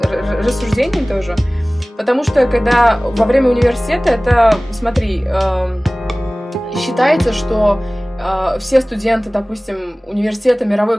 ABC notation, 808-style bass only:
X:1
M:4/4
L:1/16
Q:"Swing 16ths" 1/4=67
K:Fm
V:1 name="808-style bass" clef=bass
A,,,3 A,,,3 E,,2 z2 A,,,6 | F,,,3 F,,,3 C,,4 A,,,2 z4 | F,,,16 |]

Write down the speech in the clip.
рассуждений тоже. Потому что когда во время университета, это, смотри, э, считается, что э, все студенты, допустим, университета мировой